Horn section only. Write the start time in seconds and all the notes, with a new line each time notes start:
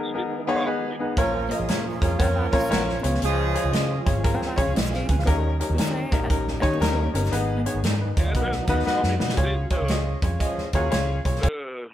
1.18 F3 A#3 C#4 A#4
1.60 F3 G#3 C#4 G#4
2.03 G#3 F4 G#4
2.19 F3 A#3 C#4 A#4
3.23 F3 G#3 C#4 G#4
9.71 G#3 C#4 F4 C#5
10.41 F3 G#3 C#4 G#4
10.74 A#3 F#4 A#4